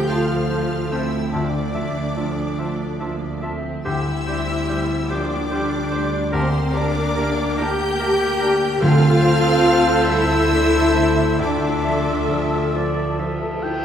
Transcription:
Already playing: grand piano D2 F3 C4, double bass section D2, harp D3 F3 C4 A4 C5, viola section F3 A3
0.08 grand piano F3, cello section F4, french horn section F4, clarinet F4, oboe C5, violin section F5 F6, harp A5, flute section A5
0.50 grand piano F3, clarinet F4, oboe C5, flute section A5, harp A5
0.71 harp C5
0.91 french horn section C4, grand piano C4, cello section E4, clarinet F4, oboe C5, violin section E5 E6, flute section A5
1.12 harp C4
1.32 grand piano D2, harp D3, cello section D4, french horn section D4, clarinet F4, violin section D5 D6, oboe E5, flute section A5
1.53 harp D4
1.74 harp F3, clarinet F4, oboe E5, grand piano E5, flute section A5
2.15 grand piano F3, clarinet F4, harp A4, oboe E5, flute section A5
2.37 harp F4
2.58 grand piano F3, viola section A3, clarinet F4, harp E5, oboe E5, flute section A5
2.79 harp A5
3.00 grand piano F3, viola section A#3, clarinet F4, harp E5, oboe E5, flute section A5
3.21 harp F4
3.41 viola section C4, clarinet F4, harp A4, oboe E5, grand piano E5, flute section A5
3.64 harp F3
3.85 grand piano D2, double bass section D2, harp D3, viola section C4 G4, cello section E4, french horn section E4, clarinet G4, oboe C5, violin section E5 E6, flute section G5
4.06 harp G3
4.27 harp D4, grand piano D4, clarinet G4, oboe C5, flute section G5
4.48 harp C5
4.68 grand piano G3, clarinet G4, harp G4, oboe C5, flute section G5
4.90 harp D5
5.10 grand piano F3, viola section A#3 G4, french horn section D4, cello section D4, clarinet G4, oboe C5, violin section D5 D6, flute section G5, harp C6
5.31 harp G5
5.51 grand piano G3, viola section A3, clarinet G4, oboe C5, flute section G5, harp C6
5.71 harp D5
5.91 viola section G3, grand piano D4, harp G4, clarinet G4, oboe C5, flute section G5
6.12 harp D4
6.33 grand piano D2, harp D3, viola section A#3 A#4, french horn section C4, cello section C4, clarinet G4, oboe A#4, violin section C5 C6, flute section A5
6.54 harp A#3
6.73 french horn section D4, harp D4, cello section D4, grand piano D4, clarinet G4, oboe A#4, violin section D5 D6, flute section A5
7.16 grand piano A#3, clarinet G4, oboe A#4, harp A#4, flute section A5
7.38 harp D5
7.58 grand piano A#3, viola section A#3 G4, clarinet G4, french horn section G4, cello section G4, oboe A#4, violin section G5 G6, harp A5, flute section A5
7.80 harp D6
8.00 grand piano A#3, clarinet G4, oboe A#4, harp A5, flute section A5
8.21 harp D5
8.40 grand piano D4, clarinet G4, oboe A#4, harp A#4, flute section A5
8.62 harp D4
8.81 double bass section D2, grand piano D2, timpani D3, harp D3, viola section C4 A4, french horn section F4, cello section F4, clarinet A4, oboe C5, violin section F5 F6, flute section A5
9.04 harp A3
9.23 grand piano C4, harp C4
9.45 harp A4
9.65 grand piano A3, harp C4
9.87 harp C5
10.07 grand piano G3, french horn section E4, cello section E4, violin section E5 E6, harp A5
10.30 harp C5
10.52 grand piano A3, viola section D4, harp A5
10.75 harp C5
10.95 grand piano C4, harp A4
11.19 harp C4
11.39 grand piano D2, harp D3, french horn section D4, cello section D4, clarinet F4, viola section A4 E5, violin section D5 D6, oboe E5, flute section A5
11.64 harp D4
11.85 harp F3, grand piano E5
12.29 grand piano F3, harp A4
12.54 harp F4
12.76 grand piano F3, oboe D5, harp E5
12.98 harp A5
13.19 grand piano F3, oboe E5, harp E5
13.43 harp F4
13.63 grand piano E4, harp A4, oboe G5

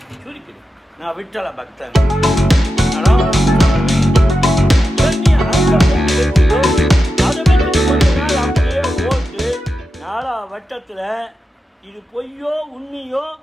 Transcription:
1.95 slap bass F#1, tine electric piano A3 C#4 E4 F#4 G#4, clean electric guitar F#4 A4 C#5 E5, kick, closed hi-hat
2.09 analog synth lead A4, closed hi-hat
2.22 tine electric piano A3 C#4 E4 F#4 G#5, clean electric guitar F#4 A4 C#5 E5, snare, open hi-hat, high woodblock
2.37 slap bass F#1, closed hi-hat
2.50 kick, snare, closed hi-hat
2.65 closed hi-hat
2.77 slap bass E1, clean electric guitar F#4 A4 C#5 F#5, open hi-hat
2.92 closed hi-hat
3.05 slap bass F#1, tine electric piano A3 C#4 E4 F#4 G#5, analog synth lead F#4, muted clean electric guitar stroke, kick, closed hi-hat
3.19 clean electric guitar F#4 A4 C#5 E5
3.33 slap bass F#1, open hi-hat
3.46 tine electric piano A3 C#4 E4 F#4 G#5, analog synth lead A4, closed hi-hat
3.60 clean electric guitar F#4 A4 C#5 E5, analog synth lead A4, kick, snare, closed hi-hat
3.75 slap bass F#1
3.88 muted clean electric guitar stroke, open hi-hat
4.02 closed hi-hat
4.15 slap bass F#1, tine electric piano A3 C#4 E4 G#4, clean electric guitar F#4 A4 C#5 E5, kick, closed hi-hat
4.30 analog synth lead F#4, closed hi-hat
4.42 tine electric piano A3 C#4 E4 F#4 G#5, clean electric guitar F#4 A4 C#5 E5, analog synth lead F#4, open hi-hat, high woodblock
4.57 slap bass F#1, closed hi-hat
4.70 kick, snare, closed hi-hat
4.85 closed hi-hat
4.98 slap bass E1, clean electric guitar F#4 A4 C#5 E5, open hi-hat
5.12 closed hi-hat
5.25 slap bass F#1, tine electric piano A3 C#4 E4 F#4 G#5, muted clean electric guitar stroke, kick, closed hi-hat
5.39 clean electric guitar F#4 A4 C#5 E5
5.53 slap bass F#1, analog synth lead F#4, open hi-hat
5.67 tine electric piano A3 C#4 E4 F#4 G#5, closed hi-hat
5.80 clean electric guitar F#4 A4 C#5 E5 A5, kick, snare, open hi-hat
5.95 slap bass D2
6.08 clean electric guitar F#4 A4 B4 D5, open hi-hat
6.23 closed hi-hat
6.35 slap bass D2, tine electric piano B3 D4 E4 F#4 A4, kick, closed hi-hat
6.50 analog synth lead A4, closed hi-hat
6.62 tine electric piano B3 D4 E4 F#4 A4, clean electric guitar F#4 A4 B4 D5, snare, open hi-hat, high woodblock
6.77 slap bass D2, closed hi-hat
6.90 kick, snare, closed hi-hat
7.05 closed hi-hat
7.18 slap bass B1, clean electric guitar F#4 A4 B4 D5, open hi-hat
7.32 closed hi-hat
7.45 slap bass D2, tine electric piano B3 D4 E4 F#4 A4, analog synth lead F#4, muted clean electric guitar stroke, kick, closed hi-hat
7.59 clean electric guitar F#4 A4 B4 D5
7.74 slap bass D2, analog synth lead A4, open hi-hat
7.86 tine electric piano B3 D4 E4 F#4 A4, closed hi-hat
8.00 clean electric guitar F#4 A4 B4 D5, kick, snare, closed hi-hat
8.15 slap bass D2
8.28 analog synth lead F#4, muted clean electric guitar stroke, open hi-hat
8.43 analog synth lead F#4, closed hi-hat
8.56 slap bass E2, tine electric piano B3 D4 E4 F#4 A4, clean electric guitar E4 A4 B4 D5, kick, closed hi-hat
8.71 closed hi-hat
8.83 tine electric piano B3 D4 E4 F#4 A4, clean electric guitar E4 A4 B4 D5, open hi-hat, high woodblock
8.98 slap bass E2, closed hi-hat
9.11 kick, snare, closed hi-hat
9.26 closed hi-hat
9.38 slap bass D2, clean electric guitar E4 A4 B4 D5, open hi-hat
9.53 analog synth lead B4, closed hi-hat
9.66 slap bass E2, tine electric piano B3 D4 E4 F#4 A4, muted clean electric guitar stroke, kick, closed hi-hat
9.79 clean electric guitar E4 A4 B4 D5
9.93 slap bass E2, tine electric piano B3 D4 E4 F#4 A4, analog synth lead B4, clean electric guitar A5, open hi-hat
10.08 closed hi-hat
10.20 clean electric guitar E4 A4 B4 C#5 D5, kick, snare, open hi-hat
10.35 slap bass E2
10.48 tine electric piano B3 D4 E4 F#4 A4, clean electric guitar D5, muted clean electric guitar stroke, open hi-hat
10.63 closed hi-hat

